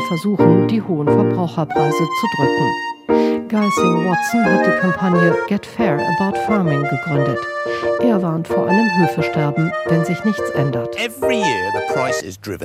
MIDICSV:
0, 0, Header, 1, 3, 480
1, 0, Start_track
1, 0, Key_signature, -2, "major"
1, 0, Tempo, 338600
1, 84, Time_signature, 4, 2, 24, 8
1, 17298, End_track
2, 0, Start_track
2, 0, Title_t, "Accordion"
2, 0, Program_c, 0, 21
2, 0, Note_on_c, 0, 84, 88
2, 281, Note_off_c, 0, 84, 0
2, 2411, Note_on_c, 0, 78, 69
2, 2447, Note_off_c, 0, 78, 0
2, 2473, Note_on_c, 0, 79, 105
2, 2708, Note_off_c, 0, 79, 0
2, 2708, Note_on_c, 0, 84, 81
2, 2945, Note_off_c, 0, 84, 0
2, 2967, Note_on_c, 0, 84, 101
2, 3179, Note_on_c, 0, 82, 92
2, 3194, Note_off_c, 0, 84, 0
2, 4116, Note_off_c, 0, 82, 0
2, 5046, Note_on_c, 0, 84, 78
2, 5082, Note_off_c, 0, 84, 0
2, 5115, Note_on_c, 0, 85, 105
2, 5345, Note_off_c, 0, 85, 0
2, 5348, Note_on_c, 0, 87, 104
2, 5581, Note_off_c, 0, 87, 0
2, 5594, Note_on_c, 0, 82, 76
2, 5824, Note_off_c, 0, 82, 0
2, 5841, Note_on_c, 0, 80, 102
2, 6067, Note_off_c, 0, 80, 0
2, 6079, Note_on_c, 0, 77, 94
2, 6295, Note_on_c, 0, 80, 97
2, 6306, Note_off_c, 0, 77, 0
2, 6533, Note_off_c, 0, 80, 0
2, 6540, Note_on_c, 0, 75, 102
2, 6776, Note_off_c, 0, 75, 0
2, 6783, Note_on_c, 0, 73, 94
2, 7017, Note_off_c, 0, 73, 0
2, 7027, Note_on_c, 0, 68, 83
2, 7259, Note_off_c, 0, 68, 0
2, 7273, Note_on_c, 0, 73, 99
2, 7502, Note_off_c, 0, 73, 0
2, 7509, Note_on_c, 0, 70, 95
2, 7740, Note_off_c, 0, 70, 0
2, 8470, Note_on_c, 0, 81, 105
2, 8914, Note_off_c, 0, 81, 0
2, 8960, Note_on_c, 0, 79, 76
2, 9177, Note_off_c, 0, 79, 0
2, 9199, Note_on_c, 0, 77, 94
2, 9304, Note_off_c, 0, 77, 0
2, 9445, Note_on_c, 0, 75, 86
2, 9660, Note_off_c, 0, 75, 0
2, 9686, Note_on_c, 0, 77, 87
2, 10124, Note_off_c, 0, 77, 0
2, 10170, Note_on_c, 0, 75, 76
2, 10383, Note_off_c, 0, 75, 0
2, 10414, Note_on_c, 0, 74, 84
2, 11305, Note_off_c, 0, 74, 0
2, 12318, Note_on_c, 0, 81, 112
2, 12791, Note_on_c, 0, 79, 83
2, 12809, Note_off_c, 0, 81, 0
2, 12899, Note_off_c, 0, 79, 0
2, 13044, Note_on_c, 0, 77, 92
2, 13262, Note_off_c, 0, 77, 0
2, 13288, Note_on_c, 0, 77, 71
2, 13393, Note_off_c, 0, 77, 0
2, 13546, Note_on_c, 0, 77, 87
2, 13754, Note_off_c, 0, 77, 0
2, 13769, Note_on_c, 0, 75, 84
2, 13985, Note_off_c, 0, 75, 0
2, 14011, Note_on_c, 0, 74, 81
2, 14227, Note_off_c, 0, 74, 0
2, 14243, Note_on_c, 0, 77, 79
2, 14486, Note_off_c, 0, 77, 0
2, 14489, Note_on_c, 0, 74, 75
2, 15153, Note_off_c, 0, 74, 0
2, 16191, Note_on_c, 0, 81, 101
2, 16668, Note_on_c, 0, 79, 81
2, 16670, Note_off_c, 0, 81, 0
2, 16878, Note_off_c, 0, 79, 0
2, 16914, Note_on_c, 0, 77, 94
2, 17122, Note_off_c, 0, 77, 0
2, 17138, Note_on_c, 0, 75, 77
2, 17298, Note_off_c, 0, 75, 0
2, 17298, End_track
3, 0, Start_track
3, 0, Title_t, "Upright piano"
3, 0, Program_c, 1, 0
3, 548, Note_on_c, 1, 46, 92
3, 552, Note_on_c, 1, 62, 86
3, 556, Note_on_c, 1, 67, 84
3, 563, Note_on_c, 1, 70, 102
3, 891, Note_off_c, 1, 46, 0
3, 892, Note_off_c, 1, 62, 0
3, 895, Note_off_c, 1, 67, 0
3, 898, Note_off_c, 1, 70, 0
3, 1510, Note_on_c, 1, 46, 89
3, 1514, Note_on_c, 1, 62, 79
3, 1517, Note_on_c, 1, 67, 80
3, 1521, Note_on_c, 1, 70, 99
3, 1851, Note_off_c, 1, 46, 0
3, 1852, Note_off_c, 1, 62, 0
3, 1854, Note_off_c, 1, 67, 0
3, 1856, Note_off_c, 1, 70, 0
3, 2483, Note_on_c, 1, 65, 72
3, 2485, Note_on_c, 1, 62, 73
3, 2493, Note_on_c, 1, 70, 90
3, 2816, Note_off_c, 1, 65, 0
3, 2817, Note_off_c, 1, 62, 0
3, 2820, Note_off_c, 1, 70, 0
3, 3424, Note_on_c, 1, 62, 71
3, 3436, Note_on_c, 1, 65, 71
3, 3438, Note_on_c, 1, 70, 79
3, 3765, Note_off_c, 1, 62, 0
3, 3771, Note_off_c, 1, 65, 0
3, 3772, Note_off_c, 1, 70, 0
3, 4376, Note_on_c, 1, 58, 97
3, 4382, Note_on_c, 1, 63, 84
3, 4389, Note_on_c, 1, 67, 83
3, 4393, Note_on_c, 1, 70, 100
3, 4719, Note_off_c, 1, 58, 0
3, 4722, Note_off_c, 1, 63, 0
3, 4726, Note_off_c, 1, 67, 0
3, 4728, Note_off_c, 1, 70, 0
3, 5340, Note_on_c, 1, 63, 68
3, 5342, Note_on_c, 1, 58, 74
3, 5346, Note_on_c, 1, 70, 83
3, 5353, Note_on_c, 1, 67, 66
3, 5680, Note_off_c, 1, 63, 0
3, 5681, Note_off_c, 1, 58, 0
3, 5683, Note_off_c, 1, 70, 0
3, 5687, Note_off_c, 1, 67, 0
3, 6304, Note_on_c, 1, 58, 84
3, 6309, Note_on_c, 1, 63, 80
3, 6317, Note_on_c, 1, 67, 72
3, 6323, Note_on_c, 1, 72, 99
3, 6641, Note_off_c, 1, 58, 0
3, 6644, Note_off_c, 1, 63, 0
3, 6648, Note_off_c, 1, 67, 0
3, 6651, Note_off_c, 1, 72, 0
3, 7255, Note_on_c, 1, 65, 75
3, 7264, Note_on_c, 1, 69, 75
3, 7270, Note_on_c, 1, 72, 84
3, 7597, Note_off_c, 1, 65, 0
3, 7601, Note_off_c, 1, 69, 0
3, 7604, Note_off_c, 1, 72, 0
3, 8210, Note_on_c, 1, 65, 89
3, 8217, Note_on_c, 1, 70, 69
3, 8228, Note_on_c, 1, 74, 92
3, 8470, Note_off_c, 1, 65, 0
3, 8473, Note_off_c, 1, 70, 0
3, 8479, Note_off_c, 1, 74, 0
3, 8945, Note_on_c, 1, 65, 56
3, 8956, Note_on_c, 1, 70, 57
3, 8965, Note_on_c, 1, 74, 62
3, 9029, Note_off_c, 1, 65, 0
3, 9035, Note_off_c, 1, 70, 0
3, 9039, Note_off_c, 1, 74, 0
3, 9174, Note_on_c, 1, 65, 62
3, 9187, Note_on_c, 1, 70, 65
3, 9189, Note_on_c, 1, 74, 71
3, 9264, Note_off_c, 1, 65, 0
3, 9271, Note_off_c, 1, 70, 0
3, 9272, Note_off_c, 1, 74, 0
3, 9413, Note_on_c, 1, 65, 59
3, 9426, Note_on_c, 1, 70, 54
3, 9427, Note_on_c, 1, 74, 60
3, 9672, Note_off_c, 1, 65, 0
3, 9679, Note_off_c, 1, 70, 0
3, 9679, Note_off_c, 1, 74, 0
3, 10127, Note_on_c, 1, 65, 67
3, 10129, Note_on_c, 1, 70, 68
3, 10138, Note_on_c, 1, 74, 82
3, 10389, Note_off_c, 1, 65, 0
3, 10390, Note_off_c, 1, 70, 0
3, 10395, Note_off_c, 1, 74, 0
3, 10853, Note_on_c, 1, 70, 54
3, 10858, Note_on_c, 1, 65, 60
3, 10860, Note_on_c, 1, 74, 60
3, 10945, Note_off_c, 1, 70, 0
3, 10947, Note_off_c, 1, 65, 0
3, 10948, Note_off_c, 1, 74, 0
3, 11085, Note_on_c, 1, 65, 70
3, 11097, Note_on_c, 1, 70, 67
3, 11106, Note_on_c, 1, 74, 93
3, 11181, Note_off_c, 1, 65, 0
3, 11187, Note_off_c, 1, 70, 0
3, 11191, Note_off_c, 1, 74, 0
3, 11324, Note_on_c, 1, 70, 68
3, 11327, Note_on_c, 1, 65, 72
3, 11338, Note_on_c, 1, 74, 76
3, 11589, Note_off_c, 1, 70, 0
3, 11590, Note_off_c, 1, 65, 0
3, 11596, Note_off_c, 1, 74, 0
3, 12040, Note_on_c, 1, 65, 80
3, 12052, Note_on_c, 1, 70, 82
3, 12064, Note_on_c, 1, 74, 100
3, 12307, Note_off_c, 1, 65, 0
3, 12313, Note_off_c, 1, 70, 0
3, 12319, Note_off_c, 1, 74, 0
3, 12791, Note_on_c, 1, 65, 53
3, 12794, Note_on_c, 1, 70, 54
3, 12802, Note_on_c, 1, 74, 66
3, 12875, Note_off_c, 1, 65, 0
3, 12877, Note_off_c, 1, 70, 0
3, 12881, Note_off_c, 1, 74, 0
3, 13010, Note_on_c, 1, 65, 72
3, 13015, Note_on_c, 1, 70, 62
3, 13020, Note_on_c, 1, 74, 74
3, 13105, Note_off_c, 1, 65, 0
3, 13108, Note_off_c, 1, 70, 0
3, 13110, Note_off_c, 1, 74, 0
3, 13246, Note_on_c, 1, 65, 60
3, 13252, Note_on_c, 1, 70, 53
3, 13256, Note_on_c, 1, 74, 68
3, 13512, Note_off_c, 1, 65, 0
3, 13515, Note_off_c, 1, 70, 0
3, 13516, Note_off_c, 1, 74, 0
3, 13972, Note_on_c, 1, 65, 72
3, 13979, Note_on_c, 1, 70, 62
3, 13988, Note_on_c, 1, 74, 82
3, 14235, Note_off_c, 1, 65, 0
3, 14239, Note_off_c, 1, 70, 0
3, 14243, Note_off_c, 1, 74, 0
3, 14709, Note_on_c, 1, 65, 59
3, 14719, Note_on_c, 1, 70, 52
3, 14721, Note_on_c, 1, 72, 65
3, 14796, Note_off_c, 1, 65, 0
3, 14801, Note_off_c, 1, 70, 0
3, 14802, Note_off_c, 1, 72, 0
3, 14941, Note_on_c, 1, 65, 60
3, 14953, Note_on_c, 1, 70, 61
3, 14957, Note_on_c, 1, 74, 65
3, 15032, Note_off_c, 1, 65, 0
3, 15038, Note_off_c, 1, 70, 0
3, 15040, Note_off_c, 1, 74, 0
3, 15186, Note_on_c, 1, 65, 62
3, 15204, Note_on_c, 1, 70, 63
3, 15207, Note_on_c, 1, 74, 70
3, 15432, Note_off_c, 1, 65, 0
3, 15440, Note_off_c, 1, 70, 0
3, 15442, Note_off_c, 1, 74, 0
3, 15907, Note_on_c, 1, 67, 86
3, 15908, Note_on_c, 1, 70, 82
3, 15917, Note_on_c, 1, 75, 98
3, 16165, Note_off_c, 1, 67, 0
3, 16165, Note_off_c, 1, 70, 0
3, 16170, Note_off_c, 1, 75, 0
3, 16639, Note_on_c, 1, 67, 57
3, 16643, Note_on_c, 1, 70, 56
3, 16646, Note_on_c, 1, 75, 63
3, 16723, Note_off_c, 1, 67, 0
3, 16725, Note_off_c, 1, 70, 0
3, 16727, Note_off_c, 1, 75, 0
3, 16862, Note_on_c, 1, 70, 67
3, 16867, Note_on_c, 1, 67, 64
3, 16873, Note_on_c, 1, 75, 70
3, 16955, Note_off_c, 1, 70, 0
3, 16957, Note_off_c, 1, 67, 0
3, 16961, Note_off_c, 1, 75, 0
3, 17121, Note_on_c, 1, 67, 52
3, 17121, Note_on_c, 1, 70, 57
3, 17131, Note_on_c, 1, 75, 64
3, 17298, Note_off_c, 1, 67, 0
3, 17298, Note_off_c, 1, 70, 0
3, 17298, Note_off_c, 1, 75, 0
3, 17298, End_track
0, 0, End_of_file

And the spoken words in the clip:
versuchen, die hohen Verbraucherpreise zu drücken. Geising Watson hat die Kampagne Get Fair About Farming gegründet. Er warnt vor einem Höfesterben, wenn sich nichts ändert.